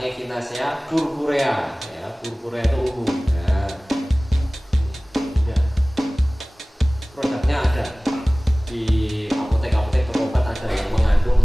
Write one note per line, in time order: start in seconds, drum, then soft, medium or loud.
0.55 closed hi-hat medium
0.98 closed hi-hat soft
1.39 closed hi-hat soft
1.81 closed hi-hat medium
2.24 closed hi-hat soft
2.64 kick medium
2.64 closed hi-hat medium
2.86 closed hi-hat medium
3.07 snare medium
3.07 closed hi-hat medium
3.27 kick medium
3.27 closed hi-hat medium
3.48 kick medium
3.48 closed hi-hat medium
3.69 closed hi-hat medium
3.90 snare medium
3.90 closed hi-hat medium
4.11 kick medium
4.11 closed hi-hat medium
4.32 kick medium
4.32 snare soft
4.32 closed hi-hat medium
4.54 closed hi-hat medium
4.73 kick loud
4.73 closed hi-hat medium
4.94 closed hi-hat medium
5.15 snare loud
5.15 closed hi-hat medium
5.36 kick medium
5.36 closed hi-hat medium
5.56 kick medium
5.56 closed hi-hat medium
5.77 kick medium
5.77 closed hi-hat soft
5.97 snare medium
5.97 closed hi-hat medium
6.18 kick medium
6.18 closed hi-hat medium
6.40 closed hi-hat medium
6.60 closed hi-hat medium
6.80 kick loud
6.80 closed hi-hat medium
7.02 closed hi-hat medium
7.23 snare medium
7.23 closed hi-hat medium
7.43 kick medium
7.43 closed hi-hat medium
7.64 kick medium
7.64 closed hi-hat medium
7.85 closed hi-hat medium
8.06 snare medium
8.06 closed hi-hat medium
8.27 kick medium
8.27 closed hi-hat medium
8.47 kick medium
8.47 closed hi-hat medium
8.67 closed hi-hat medium
8.88 kick loud
8.88 closed hi-hat medium
9.09 closed hi-hat medium
9.30 snare medium
9.30 closed hi-hat medium
9.51 kick medium
9.51 closed hi-hat medium
9.72 kick medium
9.72 closed hi-hat medium
9.93 kick medium
9.93 closed hi-hat medium
10.14 snare loud
10.14 closed hi-hat medium
10.35 kick medium
10.35 closed hi-hat medium
10.56 closed hi-hat medium
10.77 closed hi-hat medium
10.98 kick loud
10.98 closed hi-hat medium